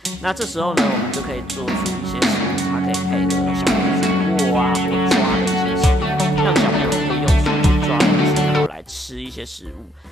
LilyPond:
<<
  \new Staff \with { instrumentName = "Analog synth pad" } { \time 4/4 \key fis \minor \tempo 4 = 83 << { <a' fis''>1~ | <a' fis''>1~ | <a' fis''>1 | } \\ { <fis cis'>1~ | <fis cis'>1 | <d d'>1 | } >> }
  \new Staff \with { instrumentName = "Synth arpeggio sound" } { \time 4/4 \key fis \minor r1 | r1 | fis16 fis'16 fis16 a'16 fis16 d'16 fis16 fis'16 fis16 a'16 fis16 d'16 fis16 fis'16 fis16 a'16 | }
  \new Staff \with { instrumentName = "Overdriven electric guitar" } { \time 4/4 \key fis \minor fis16 cis'16 cis'16 fis16 a16 cis'16 fis'16 cis'16 cis'16 fis16 fis16 fis16 a16 cis'16 fis'16 cis'16 | fis16 cis'16 cis'16 fis16 a16 cis'16 fis'16 cis'16 cis'16 fis16 fis16 fis16 a16 cis'16 fis'16 cis'16 | d16 a16 a16 d16 fis16 a16 d'16 a16 a16 d16 d16 d16 fis16 a16 d'16 a16 | }
  \new DrumStaff \with { instrumentName = "Drums" } \drummode { \time 4/4 hh8 hh8 <hh sn>8 hh8 hh16 sn16 hh8 <hh sn>8 hh8 | hh8 hh8 <hh sn>8 <hh sn>8 hh8 hh8 <hh sn>8 hh8 | <hh bd>8 hh8 <hh sn>8 hh8 <hh bd>16 sn16 <hh bd>8 <hh sn>8 hh8 | }
>>